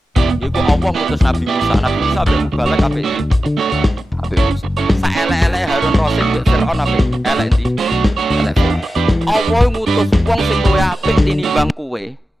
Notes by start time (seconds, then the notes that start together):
0.16 E1 B3 E4 G4 D5, kick, closed hi-hat
0.29 muted clean electric guitar stroke, closed hi-hat
0.42 E1, muted clean electric guitar stroke
0.55 B3 E4 G4 D5, closed hi-hat
0.68 E2, muted clean electric guitar stroke, kick, snare
0.82 muted clean electric guitar stroke, closed hi-hat
0.95 B3 E4 G4 D5
1.08 D2, muted clean electric guitar stroke, closed hi-hat
1.20 E2, muted clean electric guitar stroke, kick, closed hi-hat
1.34 muted clean electric guitar stroke, closed hi-hat
1.47 B3 E4 G4 D5
1.59 A1 B3 E4 G4 D5, closed hi-hat
1.73 G1, muted clean electric guitar stroke, kick, snare
1.86 B3 E4 G4 D5, closed hi-hat
2.00 C#2 B3 E4 G4 D5
2.13 muted clean electric guitar stroke, closed hi-hat
2.27 D2 A3 D4 F#4 C#5, kick, closed hi-hat
2.39 muted clean electric guitar stroke, closed hi-hat
2.52 D2, muted clean electric guitar stroke
2.66 A3 D4 F#4 C#5, closed hi-hat
2.78 D3, muted clean electric guitar stroke, kick, snare
2.91 muted clean electric guitar stroke, closed hi-hat
3.04 A3 D4 F#4 C#5
3.18 D2, muted clean electric guitar stroke, closed hi-hat
3.30 muted clean electric guitar stroke, kick, closed hi-hat
3.43 D3, muted clean electric guitar stroke, closed hi-hat
3.57 A3 D4 F#4 C#5
3.70 D2 A3 D4 F#4 C#5, closed hi-hat
3.84 muted clean electric guitar stroke, kick, snare
3.97 muted clean electric guitar stroke, closed hi-hat
4.12 E1
4.24 muted clean electric guitar stroke, closed hi-hat
4.37 F#1 C#4 E4 A4 C#5, kick, closed hi-hat
4.50 muted clean electric guitar stroke, closed hi-hat
4.63 F#1, muted clean electric guitar stroke
4.76 C#4 E4 A4 C#5, closed hi-hat
4.89 F#2, kick, snare
5.03 muted clean electric guitar stroke, closed hi-hat
5.15 C#4 E4 A4 C#5
5.29 E2, muted clean electric guitar stroke, closed hi-hat
5.41 F#2, muted clean electric guitar stroke, kick, closed hi-hat
5.54 muted clean electric guitar stroke, closed hi-hat
5.67 C#4 E4 A4 C#5
5.81 B1 C#4 E4 A4 C#5, closed hi-hat
5.94 A1, muted clean electric guitar stroke, kick, snare
6.07 C#4 E4 A4 C#5, closed hi-hat
6.20 B1 A3 D4 F#4 C#5
6.34 muted clean electric guitar stroke, closed hi-hat
6.46 B1 A3 D4 F#4 C#5, kick, closed hi-hat
6.59 muted clean electric guitar stroke, closed hi-hat
6.73 B1, muted clean electric guitar stroke, open hi-hat
6.86 A3 D4 F#4 C#5, closed hi-hat
6.99 B2, muted clean electric guitar stroke, kick, snare
7.13 muted clean electric guitar stroke, closed hi-hat
7.25 A3 D4 F#4 C#5, open hi-hat
7.39 A2, muted clean electric guitar stroke, snare, closed hi-hat
7.52 muted fingered electric bass stroke, muted clean electric guitar stroke, kick, closed hi-hat
7.65 B2, muted clean electric guitar stroke, closed hi-hat
7.78 A3 D4 F#4 C#5, open hi-hat
7.90 B1 A3 D4 F#4 C#5, closed hi-hat
8.04 muted clean electric guitar stroke, kick, snare
8.17 A3 D4 F#4 C#5, closed hi-hat
8.30 D2 A3 D4 F#4 C#5, open hi-hat
8.43 muted clean electric guitar stroke, closed hi-hat
8.56 E2 D4 G4 B4 D5, kick, crash
8.69 muted clean electric guitar stroke, closed hi-hat
8.82 muted clean electric guitar stroke, open hi-hat
8.95 E2 D4 G4 B4 D5, closed hi-hat
9.08 E3, muted clean electric guitar stroke, kick, snare
9.21 muted clean electric guitar stroke, closed hi-hat
9.34 D4 G4 B4 D5, open hi-hat
9.47 E2, muted clean electric guitar stroke, closed hi-hat
9.61 muted clean electric guitar stroke, kick, closed hi-hat
9.74 muted clean electric guitar stroke, closed hi-hat
9.86 G2 D4 G4 B4 D5, open hi-hat
10.00 muted clean electric guitar stroke, closed hi-hat
10.12 E2, muted clean electric guitar stroke, kick, snare
10.26 muted clean electric guitar stroke, closed hi-hat
10.38 C#2 D4 G4 B4 D5, open hi-hat
10.52 D4 G4 B4 D5, closed hi-hat
10.64 D2 A3 D4 F#4 C#5, kick, closed hi-hat
10.79 muted clean electric guitar stroke, closed hi-hat
10.91 muted clean electric guitar stroke, open hi-hat
11.03 D2 A3 D4 F#4 C#5, closed hi-hat
11.17 D3, muted clean electric guitar stroke, kick, snare
11.30 muted clean electric guitar stroke, closed hi-hat
11.43 A3 D4 F#4 C#5, open hi-hat
11.57 D2, muted clean electric guitar stroke, closed hi-hat